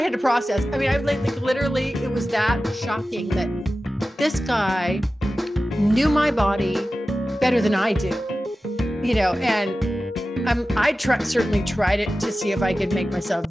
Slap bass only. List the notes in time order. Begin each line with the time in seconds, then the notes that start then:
0.58 A#1
1.12 C2
1.61 G#1
1.95 C#2
2.49 A#1
3.32 A#1
3.85 C2
4.34 D#2
4.69 muted slap bass stroke
4.88 C#2
5.22 C2
5.56 A#1
5.70 G#1
5.90 A1
6.05 A#1
6.59 C#2
7.08 C2
7.42 F2
7.96 C#2
8.79 D#2
9.33 F2
9.82 G2
10.17 muted slap bass stroke
10.36 F2
10.70 D#2
11.04 C#2
11.19 D#2
11.39 E2
11.53 F1
12.07 G#1
12.56 F1
12.91 C2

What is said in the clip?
had to process. I mean, I like, like literally, it was that shocking that this guy knew my body better than I do, you know, and I'm I try certainly tried it to see if I could make myself